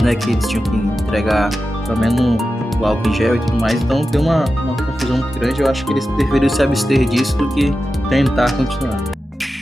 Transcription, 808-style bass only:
0.00 G#2
0.33 C2
0.65 G1
0.87 G#1
0.99 D2
1.31 G1
1.86 D2
2.61 A#2
2.73 G#1
2.94 A#2
3.05 F2
3.38 D2
3.48 A#1
3.70 F3
3.81 A#2
4.13 C2
4.35 G3
4.46 C2
4.68 C3
4.78 C2
6.09 G#1
6.20 G#1
6.42 G#2
6.52 D#2
6.74 C3
6.96 G#2
7.29 C2
7.61 G1
7.83 G#1
7.94 D2
8.26 G1
8.81 D2

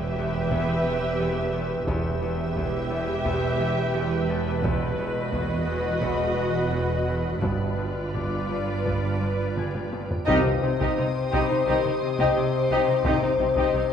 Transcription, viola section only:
Already playing: G4
1.86 G4
4.64 F#4
7.43 F4
10.27 D#4
10.46 D#4
10.63 D#4
10.80 D#4
10.97 D#4
11.32 D#4
11.49 D#4
11.67 D#4
11.84 D#4
12.20 D#4
12.72 D#4
12.90 D#4
13.05 D#4
13.23 D#4
13.39 D#4
13.56 D#4
13.72 D#4

